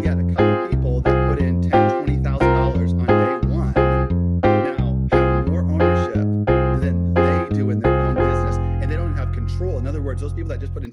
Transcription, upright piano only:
\new Staff \with { instrumentName = "Upright piano" } { \time 4/4 \key f \minor \tempo 4 = 177 r4 <c' f' aes'>8 r4. <c' f' aes'>8 r8 | r4 <c' f' g'>8 r4. <c' f' bes'>8 r8 | r4 <c' f' aes'>8 r4. <c' f' aes'>8 r8 | r4 <c' f' g'>8 r4. <c' f' aes'>8 r8 |
r4 <c' f' aes'>8 r4. <c' f' aes'>8 r8 | r4 <c' f' aes'>8 r4. <c' f' aes'>8 r8 | <c' f' aes'>1~ | <c' f' aes'>1 | }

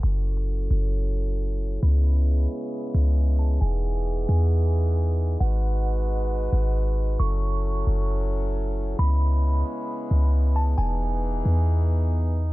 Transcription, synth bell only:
\new Staff \with { instrumentName = "Synth bell" } { \time 4/4 \key fis \dorian \tempo 4 = 134 cis'''2 r2 | b''2.~ b''8 a''8 | gis''2 r2 | fis''2. r4 |
cis'''2 r2 | b''2.~ b''8 a''8 | gis''2 r2 | }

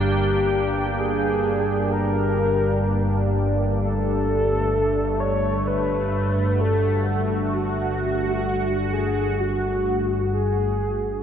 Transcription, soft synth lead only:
\new Staff \with { instrumentName = "Soft synth lead" } { \time 4/4 \tempo 4 = 64 g'4 aes'4 bes'4. r8 | a'4. cis''8 b'4 a'8. r16 | fis'4. aes'8 fis'4 aes'4 | }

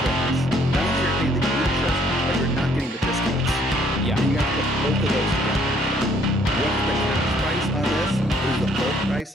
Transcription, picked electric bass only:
\new Staff \with { instrumentName = "Picked electric bass" } { \clef bass \time 4/4 \tempo 4 = 131 f,,8 f,,8 f,,8 fis,,4 f,,8 des,8 f,,8 | fis,,8 f,,8 f,,8 f,,8 r8 bes,,8 f,,8 c,8 | c,,8 c,,8 c,,8 des,,4 c,,8 aes,,8 c,,8 | des,,8 c,,8 c,,8 c,,8 des,,4. c,,8 |
c,,8 c,,8 g,,8 c,,8 f,,8 c,,8 des,,8 c,,8 | }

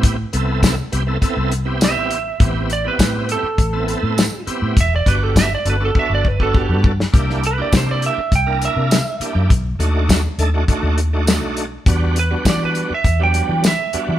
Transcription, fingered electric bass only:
\new Staff \with { instrumentName = "Fingered electric bass" } { \clef bass \time 4/4 \key e \minor \tempo 4 = 102 a,8 c,4 c,8 r16 c,4 a,,8. | a,,4 a,8. r16 a,,8. a,8 r8 a,16 | e,,8 g,,4 g,,8 r16 g,,4 g,8. | c,4 c8. r16 c,8. c8 r8 fis,16 |
b,,8 dis,4 dis,8 r16 dis,4 b,,8. | e,4 e8. r16 e,8. e8 r8 e16 | }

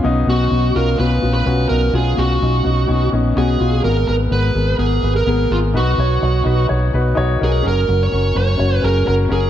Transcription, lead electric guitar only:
\new Staff \with { instrumentName = "Lead electric guitar" } { \time 4/4 \key ces \lydian \tempo 4 = 126 r8 ges'4 bes'8 ces''8. ces''8. bes'8 | aes'8 ges'2 r8 aes'4 | bes'8 bes'8 ces''4 aes'8. bes'8. f'8 | ges'2 r4. aes'8 |
bes'8. des''8. des''4 bes'8 bes'8 aes'8 | }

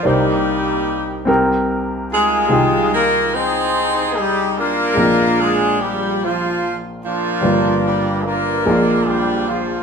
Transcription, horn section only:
\new Staff \with { instrumentName = "Horn section" } { \time 6/8 \key bes \mixolydian \tempo 4. = 49 << { <g g'>4. r4 <aes aes'>8~ | <aes aes'>8 <bes bes'>8 <c' c''>4 <g g'>8 <bes bes'>8~ | <bes bes'>8 <aes aes'>8 <g g'>8 <f f'>8 r8 <f f'>8~ | <f f'>8 <g g'>8 <bes bes'>4 <g g'>8 <f f'>8 | } \\ { <bes ees'>4. r4 <ees' f'>8~ | <ees' f'>4 <ees' aes'>4. <d' f'>8~ | <d' f'>4 r4. <bes d'>8~ | <bes d'>4 <d' f'>4. r8 | } >> }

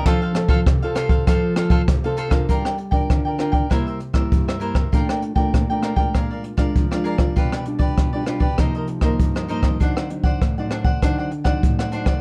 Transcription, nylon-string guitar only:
\new Staff \with { instrumentName = "Nylon-string guitar" } { \time 4/4 \key f \mixolydian \tempo 4 = 98 << { <c' f' a'>8 <c' f' a'>8 r16 <c' f' a'>8. <c' f' a'>8 <c' f' a'>8. <c' f' a'>8 <d' f' bes'>16~ | \key g \minor <d' f' bes'>8 r16 <d' f' bes'>8. <d' f' bes'>8 <g bes e'>8 r16 <g bes e'>8. <g bes e'>16 r16 | <a d' f'>8. <a d' f'>8 <a d' f'>8 <aes d' f'>4 <aes d' f'>8 <aes d' f'>8 <g d' f'>16~ | <g d' f'>8 <g d' f'>8. <g d' f'>16 <g d' f'>16 r16 <f bes ees'>8. <f bes ees'>8. <f bes ees'>8 |
<fis c' ees'>8 <fis c' ees'>8 r16 <fis c' ees'>16 <fis c' ees'>16 r16 <fis c' ees'>8 r16 <fis c' ees'>8. <fis c' ees'>8 | } \\ { f4 c4 f4 c4 | g4 d4 c4 g,4 | bes,4 bes,4 bes,4 f4 | b,4 b,4 c4 g,4 |
d4 a,4 d4 a,4 | } >> }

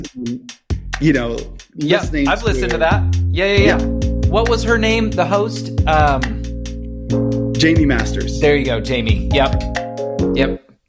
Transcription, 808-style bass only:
\new Staff \with { instrumentName = "808-style bass" } { \clef bass \time 4/4 \key bes \minor \tempo 4 = 68 r8. f,,4 r8 f,,8 f,,8 f,8 ees,,16 | bes,,8 bes,,16 bes,,4 bes,8. bes,,4.~ | bes,,8. bes,,4. bes,,8. r8 ges,,8 | }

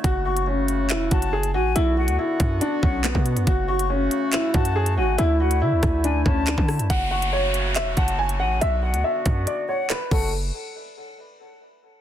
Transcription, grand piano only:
\new Staff \with { instrumentName = "Grand piano" } { \time 4/4 \key fis \minor \tempo 4 = 140 fis'8 fis'8 cis'4 e'8 fis'8 gis'8 fis'8 | e'8 fis'8 e'4 d'8 cis'8 b4 | fis'8 fis'8 cis'4 e'8 fis'8 gis'8 fis'8 | e'8 fis'8 e'4 d'8 cis'8 d'8 r8 |
fis''8 fis''8 cis''4 e''8 fis''8 gis''8 fis''8 | e''8 fis''8 e''4 d''8 cis''8 b'8 a'8 | r1 | }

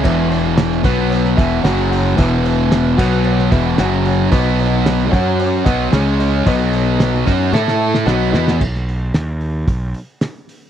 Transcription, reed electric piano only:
\new Staff \with { instrumentName = "Reed electric piano" } { \time 4/4 \key b \mixolydian \tempo 4 = 112 << { r1 | r2 r8. fis''16 gis''4 | r1 | r2 r8 e''8 fis''4 |
\key b \major r1 | } \\ { <e' b' e''>4. <fis' b' fis''>4 <e' b' e''>8 <fis' cis'' fis''>8 <fis' cis'' fis''>8 | <e' b' e''>4. <fis' b' fis''>4 <e' b' e''>8 <fis' cis'' fis''>8 <fis' cis'' fis''>8 | <fis' b' dis''>4. <fis' cis'' fis''>4 <b' dis'' fis''>8 <gis' cis'' gis''>8 <gis' cis'' dis''>8 | <fis' b' dis''>4. r8 <e' a' e''>4 <fis' b' dis''>8 <fis' b' dis''>8 |
r1 | } >> }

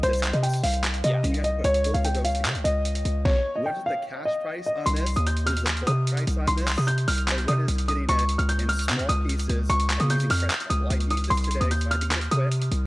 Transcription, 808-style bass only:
\new Staff \with { instrumentName = "808-style bass" } { \clef bass \time 4/4 \key c \phrygian \tempo 4 = 149 c,8. c8. c,4 c8 c,4 | des,8. des,4~ des,16 des16 des,16 des,4 des,8 | r1 | c,8. ees,4.~ ees,16 c4 c,8 |
c,8. c8. c,4 c8 c,4 | des,8. des,4~ des,16 des16 des,16 des,4 des,8 | des,8. des8. f,8 r8 des,8 des,4 | c,8. ees,4.~ ees,16 c4 c,8 | }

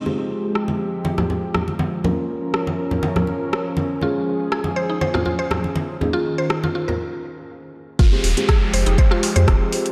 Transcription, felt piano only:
\new Staff \with { instrumentName = "Felt piano" } { \time 4/4 \key f \minor \tempo 4 = 121 <aes c' f' g'>1 | <bes des' f' bes'>1 | <aes des' f' aes'>1 | <bes des' ees' aes'>1 |
r16 <aes c' f' g'>16 r16 <aes c' f' g'>16 r4. r16 <aes c' f' g'>4~ <aes c' f' g'>16 | }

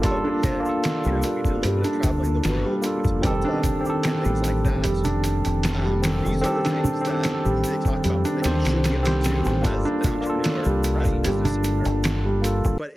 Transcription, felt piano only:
\new Staff \with { instrumentName = "Felt piano" } { \clef bass \time 4/4 \key g \minor \tempo 4 = 75 g16 d'4 g8. g16 d'4 g8. | g16 d'4 g8. g16 d'4 g8. | g16 d'4 g8. g16 d'4 g8. | g16 d'4 g8. g16 d'4 g8. | }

